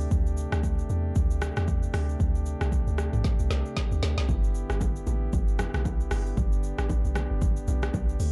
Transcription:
0.00 4.25 C3 medium
0.00 4.25 A3 medium
0.00 4.25 D4 medium
0.00 8.31 G4 medium
0.00 shaker medium
0.11 0.47 D2 loud
0.11 kick loud
0.11 shaker medium
0.26 shaker medium
0.37 shaker medium
0.52 0.84 D2 loud
0.52 cross-stick loud
0.52 shaker medium
0.63 kick medium
0.63 shaker medium
0.79 shaker medium
0.90 1.12 E2 medium
0.90 shaker medium
1.16 1.51 D2 loud
1.16 kick loud
1.16 shaker medium
1.31 shaker medium
1.42 cross-stick loud
1.42 shaker loud
1.57 1.89 E2 loud
1.57 cross-stick loud
1.57 shaker soft
1.68 kick loud
1.68 shaker medium
1.83 shaker medium
1.94 2.16 D2 loud
1.94 cross-stick loud
1.94 open hi-hat medium
1.94 shaker medium
2.09 shaker medium
2.20 2.55 D2 loud
2.20 kick loud
2.20 shaker medium
2.35 shaker medium
2.46 shaker medium
2.61 2.84 C2 medium
2.61 cross-stick loud
2.61 shaker medium
2.72 kick medium
2.72 shaker medium
2.87 3.10 D2 medium
2.87 shaker medium
2.98 cross-stick medium
2.98 shaker medium
3.13 3.23 A1 medium
3.13 mid tom loud
3.13 shaker medium
3.24 kick loud
3.24 snare medium
3.24 shaker medium
3.39 3.49 C2 medium
3.39 shaker medium
3.50 3.63 C2 medium
3.50 snare medium
3.50 shaker loud
3.66 shaker soft
3.77 kick loud
3.77 snare medium
3.77 shaker medium
3.92 4.01 D2 medium
3.92 shaker medium
4.03 4.16 D2 medium
4.03 snare loud
4.03 shaker medium
4.18 4.27 C2 loud
4.18 snare loud
4.18 shaker medium
4.29 4.64 G1 loud
4.29 8.31 D3 medium
4.29 8.16 B3 medium
4.29 6.35 E4 medium
4.29 kick loud
4.29 low conga medium
4.29 shaker medium
4.44 shaker medium
4.55 shaker medium
4.70 5.02 G1 loud
4.70 cross-stick medium
4.70 shaker medium
4.81 kick medium
4.81 high bongo medium
4.81 shaker medium
4.96 shaker medium
5.07 5.29 A1 loud
5.07 low bongo medium
5.07 shaker medium
5.33 5.69 G1 loud
5.33 kick loud
5.33 low conga medium
5.33 shaker medium
5.48 shaker medium
5.59 cross-stick loud
5.59 high bongo medium
5.59 low conga medium
5.59 shaker loud
5.74 6.06 B1 loud
5.74 cross-stick loud
5.74 low bongo medium
5.74 shaker soft
5.85 kick loud
5.85 high bongo medium
5.85 shaker medium
6.00 shaker medium
6.11 6.34 G1 loud
6.11 cross-stick loud
6.11 open hi-hat medium
6.11 low bongo medium
6.11 shaker medium
6.26 shaker medium
6.37 6.73 G1 loud
6.37 8.18 D4 medium
6.37 kick loud
6.37 low conga medium
6.37 shaker medium
6.52 shaker medium
6.63 shaker medium
6.78 7.01 A1 medium
6.78 cross-stick loud
6.78 shaker medium
6.89 kick medium
6.89 high bongo medium
6.89 shaker medium
7.05 7.27 B1 medium
7.05 shaker medium
7.15 cross-stick loud
7.15 low bongo medium
7.15 shaker medium
7.31 7.63 G1 medium
7.41 kick loud
7.41 low conga medium
7.41 shaker loud
7.57 shaker medium
7.68 7.90 B1 medium
7.68 high bongo medium
7.68 low conga medium
7.68 shaker loud
7.83 cross-stick loud
7.83 low bongo medium
7.83 shaker soft
7.94 8.16 B1 loud
7.94 kick medium
7.94 high bongo medium
7.94 shaker medium
8.09 shaker medium
8.20 8.31 D2 loud
8.20 8.31 A3 medium
8.20 8.31 C4 medium
8.20 open hi-hat medium
8.20 low bongo medium
8.20 shaker loud

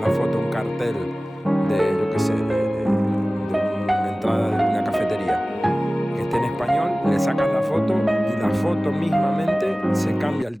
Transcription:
0.00 1.40 D#3 medium
0.00 1.42 A#4 medium
0.05 1.41 C#3 medium
0.05 1.41 F3 soft
0.05 1.41 A#3 medium
0.05 1.44 C#4 medium
0.05 1.44 F4 medium
0.05 1.85 C#5 loud
1.45 1.93 D#3 medium
1.45 2.14 G3 medium
1.45 1.94 G3 medium
1.45 2.13 C#4 medium
1.45 1.94 C#4 medium
1.45 2.14 D#4 medium
1.45 2.14 F4 medium
1.45 2.14 C#5 medium
1.79 2.51 A4 loud
2.14 2.81 A2 medium
2.14 2.83 A3 medium
2.14 2.83 C#4 medium
2.14 2.81 C#4 medium
2.14 2.83 E4 medium
2.14 2.81 G#4 medium
2.14 2.84 G#5 medium
2.50 3.57 C5 medium
2.84 3.33 G#2 medium
2.84 4.22 G3 medium
2.84 3.33 G3 medium
2.84 3.34 C4 medium
2.84 4.23 D#4 medium
2.84 4.22 G4 medium
2.84 4.22 C5 medium
3.54 3.90 D#5 medium
3.89 4.48 F#5 loud
4.24 5.59 G#2 medium
4.24 5.60 F#3 medium
4.24 7.00 G#3 medium
4.24 5.62 C4 medium
4.24 5.60 C4 medium
4.24 5.62 F#4 medium
4.24 7.00 A#4 medium
4.52 4.58 F#5 medium
4.59 4.95 F5 loud
4.94 5.29 D#5 loud
5.28 5.64 F#5 loud
5.64 6.12 C#3 medium
5.64 6.12 F3 medium
5.64 6.13 A#3 medium
5.64 7.71 C#4 medium
5.64 7.71 F4 medium
5.64 6.35 G#5 loud
6.33 6.69 A#5 loud
6.68 7.40 F5 loud
7.03 7.70 D#3 medium
7.03 7.72 G3 medium
7.03 7.70 G3 medium
7.03 7.70 C#4 medium
7.03 7.72 D#4 medium
7.03 7.71 C#5 medium
7.38 8.10 C#5 loud
7.72 8.39 A2 medium
7.72 8.41 G#3 medium
7.72 8.39 G#3 medium
7.72 8.40 C#4 medium
7.72 8.42 E4 medium
7.72 8.42 G#4 medium
7.72 8.41 C#5 medium
8.07 9.15 D#5 loud
8.42 9.43 G#2 medium
8.42 9.80 G3 medium
8.42 9.43 G3 medium
8.42 9.44 C4 medium
8.42 9.80 D#4 medium
8.42 9.80 G4 medium
8.42 9.80 C5 medium
9.12 9.20 F5 loud
9.48 10.42 D#5 loud
9.81 10.42 G#2 medium
9.81 10.42 F#3 medium
9.81 10.42 G#3 medium
9.81 10.42 C4 medium
9.81 10.42 F#4 medium
9.81 10.42 A#4 medium

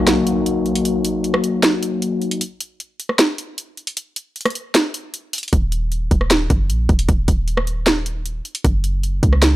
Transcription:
0.00 2.35 F#3 medium
0.00 2.36 A#3 medium
0.00 2.37 D#4 medium
0.00 2.38 F#4 loud
0.00 impact medium
0.07 snare loud
0.07 closed hi-hat medium
0.27 closed hi-hat medium
0.46 closed hi-hat medium
0.66 closed hi-hat soft
0.76 closed hi-hat medium
0.85 closed hi-hat medium
1.05 closed hi-hat medium
1.24 closed hi-hat medium
1.34 cross-stick loud
1.44 closed hi-hat medium
1.63 snare loud
1.63 closed hi-hat medium
1.83 closed hi-hat medium
2.02 closed hi-hat medium
2.22 closed hi-hat soft
2.31 closed hi-hat medium
2.41 closed hi-hat medium
2.60 closed hi-hat medium
2.80 closed hi-hat medium
3.00 closed hi-hat medium
3.09 cross-stick medium
3.19 snare loud
3.19 closed hi-hat medium
3.38 closed hi-hat medium
3.58 closed hi-hat medium
3.77 closed hi-hat soft
3.87 closed hi-hat medium
3.97 closed hi-hat medium
4.16 closed hi-hat medium
4.36 closed hi-hat medium
4.41 closed hi-hat medium
4.45 cross-stick loud
4.45 closed hi-hat medium
4.50 closed hi-hat medium
4.55 closed hi-hat medium
4.75 snare loud
4.75 closed hi-hat medium
4.94 closed hi-hat medium
5.14 closed hi-hat medium
5.33 closed hi-hat medium
5.33 open hi-hat medium
5.38 closed hi-hat medium
5.43 closed hi-hat medium
5.48 closed hi-hat soft
5.53 6.09 D#1 loud
5.53 kick loud
5.53 closed hi-hat medium
5.72 closed hi-hat medium
5.92 closed hi-hat medium
6.11 6.49 D#1 loud
6.11 kick medium
6.11 closed hi-hat medium
6.21 cross-stick medium
6.31 snare loud
6.31 closed hi-hat medium
6.50 6.71 F#1 loud
6.50 kick loud
6.50 closed hi-hat medium
6.70 6.88 A#1 loud
6.70 closed hi-hat medium
6.89 7.08 D#1 loud
6.89 kick loud
6.89 closed hi-hat soft
6.99 closed hi-hat medium
7.09 7.27 D#1 loud
7.09 kick loud
7.09 closed hi-hat medium
7.28 8.41 D#1 loud
7.28 kick loud
7.28 closed hi-hat medium
7.48 closed hi-hat medium
7.57 cross-stick loud
7.67 closed hi-hat medium
7.87 snare loud
7.87 closed hi-hat medium
8.06 closed hi-hat medium
8.26 closed hi-hat medium
8.45 closed hi-hat soft
8.55 closed hi-hat medium
8.64 9.21 F#1 loud
8.64 kick loud
8.64 closed hi-hat medium
8.84 closed hi-hat medium
9.03 closed hi-hat medium
9.23 9.56 C#2 loud
9.23 kick medium
9.23 closed hi-hat medium
9.33 cross-stick medium
9.42 snare loud
9.42 closed hi-hat medium

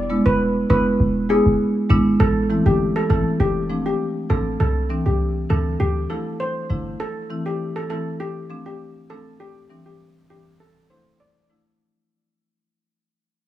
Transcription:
0.00 0.21 E1 loud
0.10 0.22 G#3 medium
0.10 0.23 B3 medium
0.10 0.23 D4 medium
0.10 0.23 E4 medium
0.26 0.65 E1 loud
0.26 0.35 B4 medium
0.70 0.97 F1 loud
0.70 0.82 G#3 medium
0.70 0.83 B3 medium
0.70 0.83 D4 medium
0.70 0.83 E4 medium
0.70 0.81 B4 medium
1.00 1.41 E1 loud
1.29 1.42 G#3 medium
1.29 1.43 B3 medium
1.29 1.43 D4 medium
1.29 1.43 E4 medium
1.29 1.40 G#4 medium
1.46 1.58 E1 medium
1.90 2.17 G#1 medium
1.90 2.02 G#3 medium
1.90 2.03 B3 medium
1.90 2.03 D4 medium
1.90 2.03 E4 loud
2.20 2.61 A1 loud
2.20 2.31 A4 loud
2.49 2.62 E3 medium
2.49 2.63 A3 medium
2.49 2.63 C4 medium
2.49 2.63 E4 medium
2.66 2.92 G1 loud
2.66 2.75 G4 medium
2.96 3.05 A4 medium
3.10 3.24 A1 loud
3.10 3.22 E3 medium
3.10 3.23 A3 medium
3.10 3.23 C4 medium
3.10 3.23 E4 medium
3.10 3.21 A4 medium
3.40 3.93 F1 loud
3.40 3.50 G4 medium
3.69 3.82 F3 medium
3.69 3.83 A3 medium
3.69 3.83 C4 medium
3.69 3.83 D4 medium
3.86 3.95 G4 medium
4.29 4.57 A1 medium
4.29 4.42 F3 medium
4.29 4.43 A3 medium
4.29 4.43 C4 medium
4.29 4.43 D4 medium
4.29 4.40 A4 medium
4.60 5.01 C2 loud
4.60 4.71 A4 medium
4.89 5.02 E3 medium
4.89 5.03 G3 medium
4.89 5.03 C4 medium
4.89 5.03 D4 medium
5.06 5.45 C2 medium
5.06 5.15 G4 medium
5.49 5.77 D2 medium
5.49 5.62 E3 medium
5.49 5.63 G3 medium
5.49 5.63 C4 medium
5.49 5.63 D4 medium
5.49 5.60 A4 medium
5.80 6.07 D2 loud
5.80 5.90 G4 medium
6.09 6.22 F3 medium
6.09 6.23 A3 medium
6.09 6.23 D4 medium
6.09 6.23 E4 medium
6.09 6.20 A4 medium
6.40 6.83 C5 medium
6.70 6.97 G1 medium
6.70 6.82 F3 medium
6.70 6.83 A3 medium
6.70 6.83 D4 medium
6.70 6.83 E4 medium
7.00 7.10 A4 loud
7.30 7.42 E3 medium
7.30 7.43 A3 medium
7.30 7.43 C4 medium
7.30 7.43 E4 medium
7.46 7.55 G4 medium
7.76 7.85 A4 medium
7.90 8.02 E3 medium
7.90 8.03 A3 medium
7.90 8.03 C4 medium
7.90 8.03 E4 medium
7.90 8.00 A4 medium
8.20 8.31 G4 medium
8.50 8.62 F3 medium
8.50 8.63 A3 medium
8.50 8.63 C4 medium
8.50 8.63 D4 medium
8.66 8.75 G4 medium
9.10 9.22 F3 medium
9.10 9.23 A3 medium
9.10 9.23 C4 medium
9.10 9.23 D4 medium
9.10 9.21 A4 medium
9.40 9.51 G4 medium
9.70 9.82 E3 medium
9.70 9.83 G3 medium
9.70 9.83 C4 medium
9.70 9.83 D4 medium
9.86 9.95 G4 medium
10.30 10.42 E3 medium
10.30 10.43 G3 medium
10.30 10.43 C4 medium
10.30 10.43 D4 medium
10.30 10.41 G4 medium
10.60 10.71 A4 medium
10.89 11.02 F3 medium
10.89 11.03 A3 medium
10.89 11.03 D4 medium
10.89 11.03 E4 medium
10.89 11.01 C5 medium
11.20 11.63 D5 medium
11.49 11.62 F3 medium
11.49 11.63 A3 medium
11.49 11.63 D4 medium
11.49 11.63 E4 medium

